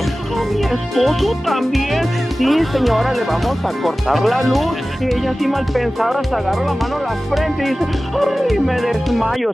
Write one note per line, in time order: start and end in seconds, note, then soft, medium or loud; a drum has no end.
0.00 5.08 C3 medium
0.00 0.60 G3 medium
0.00 0.59 G#3 medium
0.00 5.08 D4 medium
0.00 0.32 F4 medium
0.00 0.60 F4 medium
0.00 0.32 F5 loud
0.07 muted clean electric guitar stroke soft
0.07 kick loud
0.07 snare loud
0.07 tambourine medium
0.22 0.32 G#1 medium
0.22 0.35 G#3 medium
0.22 0.34 G#3 soft
0.22 0.35 D#4 medium
0.22 0.35 G4 medium
0.22 0.36 D5 medium
0.22 tambourine medium
0.35 0.47 G1 loud
0.35 0.50 F3 medium
0.35 0.55 G#3 medium
0.35 0.51 D#4 medium
0.35 0.50 G4 medium
0.35 0.49 C5 loud
0.35 open hi-hat medium
0.50 0.60 G#1 loud
0.50 0.62 G#3 medium
0.50 0.63 D#4 medium
0.50 0.63 G4 medium
0.50 muted clean electric guitar stroke soft
0.50 closed hi-hat soft
0.50 tambourine soft
0.62 0.84 A#1 loud
0.62 0.77 A#2 medium
0.62 0.77 F3 medium
0.62 0.82 G#3 medium
0.62 5.08 G#3 medium
0.62 5.08 A#3 medium
0.62 0.82 D4 medium
0.62 0.82 F4 loud
0.62 1.44 F4 medium
0.62 2.86 F4 medium
0.62 0.82 C5 loud
0.62 1.43 F5 loud
0.62 kick loud
0.62 closed hi-hat medium
0.62 tambourine medium
0.91 1.06 G#3 medium
0.91 1.05 D4 medium
0.91 1.06 D4 medium
0.91 1.05 F4 medium
0.91 1.05 G#4 medium
0.91 1.04 C5 medium
0.91 closed hi-hat medium
0.91 tambourine soft
1.06 1.16 A#1 loud
1.06 1.20 G#3 soft
1.06 1.20 D4 medium
1.06 1.20 F4 medium
1.06 1.20 C5 medium
1.06 closed hi-hat medium
1.06 tambourine soft
1.19 1.40 D2 medium
1.19 kick loud
1.19 snare loud
1.19 tambourine medium
1.34 muted clean electric guitar stroke soft
1.34 closed hi-hat soft
1.46 1.67 G#3 medium
1.46 1.61 C4 medium
1.46 1.61 D4 medium
1.46 1.61 F4 medium
1.46 1.61 G#4 loud
1.46 1.61 C5 medium
1.46 closed hi-hat medium
1.46 tambourine soft
1.62 muted clean electric guitar stroke soft
1.62 closed hi-hat soft
1.75 1.88 G#4 loud
1.75 1.87 G#5 loud
1.75 muted clean electric guitar stroke soft
1.75 kick loud
1.75 closed hi-hat medium
1.75 tambourine medium
1.88 2.00 A#1 medium
1.88 2.02 C4 medium
1.88 2.02 D4 medium
1.88 2.00 G4 loud
1.88 2.03 G#4 medium
1.88 2.00 G5 loud
1.88 muted clean electric guitar stroke medium
1.88 snare soft
1.88 closed hi-hat soft
2.02 2.17 A#2 medium
2.02 2.24 A#2 loud
2.02 2.17 F3 medium
2.02 2.22 G#3 medium
2.02 2.17 D4 medium
2.02 2.56 F4 loud
2.02 2.17 F4 medium
2.02 2.16 C5 medium
2.02 2.56 F5 loud
2.02 closed hi-hat medium
2.02 tambourine medium
2.18 2.30 C4 medium
2.18 2.30 D4 medium
2.18 2.30 G#4 medium
2.18 muted clean electric guitar stroke soft
2.18 closed hi-hat medium
2.18 tambourine soft
2.31 muted clean electric guitar stroke soft
2.31 kick loud
2.31 snare loud
2.31 tambourine loud
2.46 2.59 G#3 medium
2.46 2.58 C4 medium
2.46 2.58 D4 medium
2.46 2.59 D4 medium
2.46 2.60 F4 medium
2.46 2.59 G#4 medium
2.46 2.60 C5 medium
2.46 tambourine soft
2.58 2.80 G#1 medium
2.58 2.73 A#2 medium
2.58 2.73 F3 medium
2.58 2.75 G#3 medium
2.58 2.75 D4 medium
2.58 2.75 F4 medium
2.58 2.74 C5 medium
2.58 open hi-hat medium
2.73 2.86 C4 medium
2.73 2.86 D4 medium
2.73 2.86 G#4 medium
2.73 muted clean electric guitar stroke soft
2.73 closed hi-hat soft
2.85 3.08 A#1 medium
2.85 3.01 A#2 medium
2.85 3.01 F3 medium
2.85 3.07 G#3 medium
2.85 3.07 D4 medium
2.85 3.67 F4 medium
2.85 3.07 F4 medium
2.85 5.10 G4 medium
2.85 3.07 C5 loud
2.85 3.67 F5 loud
2.85 kick loud
2.85 closed hi-hat medium
2.85 tambourine medium
3.01 closed hi-hat soft
3.14 3.31 G#3 medium
3.14 3.29 D4 medium
3.14 3.31 D4 medium
3.14 3.31 F4 medium
3.14 3.29 G#4 medium
3.14 3.30 C5 medium
3.14 closed hi-hat medium
3.14 tambourine medium
3.30 3.40 A#1 loud
3.30 3.45 G#3 medium
3.30 3.45 D4 medium
3.30 3.45 F4 medium
3.30 3.44 C5 medium
3.30 closed hi-hat soft
3.30 tambourine soft
3.42 3.64 F2 medium
3.42 kick loud
3.42 snare loud
3.42 tambourine medium
3.57 muted clean electric guitar stroke soft
3.57 closed hi-hat soft
3.70 3.90 G#3 medium
3.70 3.85 C4 medium
3.70 3.87 D4 medium
3.70 3.86 D4 medium
3.70 3.86 F4 medium
3.70 3.86 G#4 loud
3.70 3.86 C5 medium
3.70 closed hi-hat medium
3.70 tambourine soft
3.85 muted clean electric guitar stroke soft
3.85 closed hi-hat soft
3.85 tambourine soft
3.98 4.11 G#4 medium
3.98 4.11 G#5 loud
3.98 muted clean electric guitar stroke soft
3.98 kick loud
3.98 closed hi-hat medium
3.98 tambourine medium
4.13 4.24 A#2 medium
4.13 4.24 G#3 soft
4.13 4.27 C4 medium
4.13 4.24 D4 medium
4.13 4.27 D4 medium
4.13 4.25 F4 medium
4.13 4.25 G4 medium
4.13 4.28 G#4 medium
4.13 4.26 C5 medium
4.13 4.25 G5 loud
4.13 snare soft
4.13 closed hi-hat soft
4.25 4.42 A#2 medium
4.25 4.42 F3 medium
4.25 4.46 G#3 loud
4.25 4.41 D4 medium
4.25 4.40 F4 medium
4.25 4.80 F4 loud
4.25 4.39 C5 loud
4.25 4.81 F5 loud
4.25 closed hi-hat medium
4.25 tambourine medium
4.41 4.52 A#2 loud
4.41 4.55 C4 medium
4.41 4.55 D4 medium
4.41 4.55 G#4 medium
4.41 muted clean electric guitar stroke medium
4.41 closed hi-hat medium
4.54 4.67 F2 medium
4.54 4.70 A#2 medium
4.54 4.70 F3 medium
4.54 muted clean electric guitar stroke soft
4.54 kick loud
4.54 snare loud
4.54 tambourine loud
4.68 4.79 G#3 medium
4.68 4.83 C4 medium
4.68 4.80 D4 soft
4.68 4.82 D4 medium
4.68 4.81 F4 medium
4.68 4.82 G#4 medium
4.68 4.81 D5 medium
4.68 closed hi-hat soft
4.68 tambourine medium
4.80 5.03 G#3 medium
4.80 4.97 D4 medium
4.80 4.90 D4 soft
4.80 4.97 F4 medium
4.80 4.90 G#4 soft
4.80 4.96 C5 loud
4.80 open hi-hat medium
4.84 4.95 F1 medium
4.97 5.09 G1 medium
4.97 muted clean electric guitar stroke medium
4.97 closed hi-hat soft
4.97 tambourine soft
5.10 5.32 F1 loud
5.10 9.36 C3 medium
5.10 9.36 F3 medium
5.10 5.49 G3 medium
5.10 5.50 G#3 soft
5.10 5.31 G#3 medium
5.10 9.36 C4 medium
5.10 7.34 D#4 medium
5.10 5.50 D#4 medium
5.10 5.31 D#4 medium
5.10 9.36 F4 medium
5.10 5.31 G4 medium
5.10 8.74 G4 medium
5.10 5.31 C5 medium
5.10 8.75 G5 medium
5.10 kick loud
5.10 crash medium
5.39 5.54 G#3 medium
5.39 5.54 D#4 medium
5.39 5.53 G4 medium
5.39 5.52 C5 medium
5.39 closed hi-hat medium
5.53 5.65 F1 medium
5.53 5.69 G#3 medium
5.53 5.68 D#4 medium
5.53 5.68 G4 medium
5.53 5.68 C5 medium
5.53 closed hi-hat soft
5.68 5.88 C2 medium
5.68 5.95 G#4 medium
5.68 kick loud
5.68 snare loud
5.82 muted clean electric guitar stroke soft
5.94 6.14 G#3 medium
5.94 6.11 D#4 medium
5.94 6.11 G4 medium
5.94 6.03 A#4 medium
5.94 6.10 C5 medium
5.94 closed hi-hat medium
6.11 6.69 C5 loud
6.11 muted clean electric guitar stroke soft
6.11 closed hi-hat soft
6.24 muted clean electric guitar stroke soft
6.24 kick loud
6.24 closed hi-hat medium
6.38 6.49 F1 medium
6.38 muted clean electric guitar stroke soft
6.38 closed hi-hat soft
6.52 6.73 F2 medium
6.52 6.71 G#3 medium
6.52 6.67 D#4 medium
6.52 6.67 G4 medium
6.52 6.66 C5 medium
6.52 closed hi-hat medium
6.67 7.48 A#4 medium
6.67 muted clean electric guitar stroke soft
6.67 closed hi-hat medium
6.80 muted clean electric guitar stroke soft
6.80 kick loud
6.80 snare loud
6.94 7.07 G#3 medium
6.94 7.08 D#4 medium
6.94 7.08 G4 medium
6.94 7.09 C5 medium
7.08 7.37 G1 medium
7.08 7.24 G#3 medium
7.08 7.23 D#4 medium
7.08 7.23 G4 medium
7.08 7.23 C5 medium
7.08 open hi-hat medium
7.24 muted clean electric guitar stroke soft
7.24 closed hi-hat soft
7.36 7.58 F1 medium
7.36 9.36 F3 soft
7.36 7.56 G#3 medium
7.36 8.49 G#3 soft
7.36 7.56 D#4 medium
7.36 8.50 D#4 medium
7.36 7.56 G4 loud
7.36 7.56 C5 medium
7.36 9.36 D5 medium
7.36 kick loud
7.36 closed hi-hat medium
7.64 7.79 G#3 medium
7.64 7.79 D#4 medium
7.64 7.78 G4 medium
7.64 7.78 C5 medium
7.64 closed hi-hat medium
7.79 7.90 F1 medium
7.79 7.94 G#3 medium
7.79 7.94 D#4 medium
7.79 7.94 G4 medium
7.79 7.93 C5 medium
7.79 closed hi-hat soft
7.93 8.14 C2 medium
7.93 8.23 F4 medium
7.93 kick loud
7.93 snare loud
8.08 muted clean electric guitar stroke soft
8.20 8.40 G#3 medium
8.20 8.36 D#4 medium
8.20 8.35 G4 medium
8.20 8.29 G#4 medium
8.20 8.35 C5 medium
8.20 closed hi-hat medium
8.36 8.95 A#4 medium
8.36 muted clean electric guitar stroke soft
8.36 closed hi-hat soft
8.48 8.75 G3 soft
8.48 8.76 G#3 soft
8.48 8.76 D#4 soft
8.48 muted clean electric guitar stroke soft
8.48 muted fingered electric bass stroke soft
8.48 kick loud
8.48 closed hi-hat medium
8.64 8.74 F2 medium
8.64 muted clean electric guitar stroke soft
8.77 8.97 G#3 medium
8.77 8.91 D#4 medium
8.77 8.90 G4 medium
8.77 9.36 G#4 medium
8.77 8.90 C5 medium
8.77 9.36 G#5 medium
8.77 closed hi-hat medium
8.91 9.03 D#2 loud
8.91 9.36 C5 medium
8.91 muted clean electric guitar stroke soft
8.91 closed hi-hat medium
9.04 muted clean electric guitar stroke soft
9.04 kick loud
9.04 snare loud
9.19 9.31 G#1 medium
9.19 9.32 G#3 soft
9.19 9.32 D#4 soft
9.19 9.33 G4 medium
9.19 9.34 D5 medium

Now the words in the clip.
A mi esposo también. Sí, señora, le vamos a cortar la luz. Y ella así mal pensada se agarra la mano a la frente y dice, ay, me desmayo.